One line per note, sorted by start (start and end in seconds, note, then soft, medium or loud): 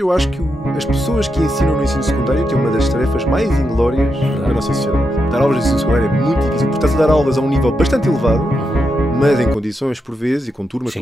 0.17 0.32 C#2 medium
0.17 0.25 C#3 soft
0.17 0.32 C#3 medium
0.17 3.94 E3 medium
0.17 3.94 G#3 medium
0.17 3.94 G#4 medium
0.17 3.94 C#5 medium
0.41 0.56 C#2 soft
0.65 0.79 C#3 soft
0.65 0.73 C#3 soft
0.65 0.79 G#3 soft
0.89 1.03 C#2 medium
0.89 0.97 C#3 soft
0.89 1.03 C#3 medium
1.12 1.27 C#2 soft
1.36 1.50 C#2 soft
1.36 1.44 C#3 soft
1.36 1.51 C#4 soft
1.60 1.74 C#2 medium
1.60 1.74 C#3 medium
1.60 1.68 C#3 medium
1.84 1.98 C#2 medium
2.07 2.22 C#2 medium
2.07 2.15 C#3 medium
2.07 2.22 C#3 medium
2.31 2.46 C#2 medium
2.55 2.63 C#3 soft
2.55 2.69 C#3 medium
2.55 2.69 G#3 medium
2.79 2.93 C#2 medium
2.79 2.87 C#3 medium
2.79 2.93 C#3 medium
3.03 3.17 C#2 medium
3.26 3.41 C#2 soft
3.26 3.34 C#3 soft
3.26 3.41 C#4 soft
3.50 3.64 C#2 medium
3.50 3.65 C#3 medium
3.50 3.58 C#3 medium
3.74 3.89 C#2 medium
3.97 4.12 C#2 medium
3.97 4.12 C#3 medium
3.97 4.06 C#3 soft
3.97 7.75 E3 medium
3.97 7.75 G#3 medium
3.97 7.75 G#4 medium
3.97 7.75 C#5 medium
4.22 4.30 C#3 soft
4.22 4.36 C#3 soft
4.22 4.36 G#3 soft
4.45 4.60 C#2 soft
4.45 4.53 C#3 soft
4.45 4.60 E3 medium
4.69 4.77 C#3 soft
4.69 4.83 C#3 soft
4.69 4.84 G#3 soft
4.93 5.07 C#2 medium
4.93 5.01 C#3 soft
4.93 5.08 C#3 medium
5.17 5.31 C#2 soft
5.17 5.25 C#3 soft
5.17 5.32 E3 soft
5.41 5.55 C#3 medium
5.65 5.79 C#2 soft
5.65 5.73 C#3 soft
5.65 5.79 C#4 soft
5.88 6.03 C#2 medium
5.88 5.96 C#3 soft
5.88 6.03 C#3 medium
6.12 6.26 C#3 soft
6.12 6.20 C#3 soft
6.12 6.27 G#3 soft
6.36 6.50 C#2 medium
6.36 6.44 C#3 soft
6.36 6.51 E3 medium
6.60 6.74 C#3 soft
6.60 6.68 C#3 soft
6.60 6.75 G#3 soft
6.83 6.98 C#2 medium
6.83 6.92 C#3 soft
6.83 6.98 C#3 medium
7.08 7.22 C#2 soft
7.08 7.16 C#3 soft
7.08 7.23 E3 soft
7.32 7.46 C#3 medium
7.55 7.69 C#2 soft
7.55 7.63 C#3 soft
7.55 7.70 C#4 medium
7.79 7.93 C#2 medium
7.79 7.87 C#3 medium
7.79 7.94 C#3 medium
7.79 9.54 E3 medium
7.79 9.54 G#3 medium
7.79 9.54 G#4 medium
7.79 9.54 C#5 medium
8.03 8.11 C#3 soft
8.03 8.17 C#3 soft
8.03 8.18 G#3 soft
8.27 8.41 C#2 medium
8.27 8.35 C#3 soft
8.27 8.41 E3 medium
8.51 8.59 C#3 soft
8.51 8.65 C#3 soft
8.51 8.65 G#3 soft
8.74 8.89 C#2 medium
8.74 8.89 C#3 medium
8.74 8.83 C#3 medium
8.98 9.12 C#2 soft
8.98 9.06 C#3 soft
8.98 9.12 E3 soft
9.22 9.36 C#3 medium
9.45 9.54 C#2 medium
9.45 9.54 C#3 soft
9.45 9.54 C#4 medium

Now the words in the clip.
Eu acho que o- as pessoas que ensinam no ensino secundário têm uma das tarefas mais inglórias É verdade. Da nossa sociedade. Dar aulas no ensino secundário é muito difícil, a dar aulas a um nível bastante elevado, Uhum. mas em condições, por vezes, e com turmas, Sim.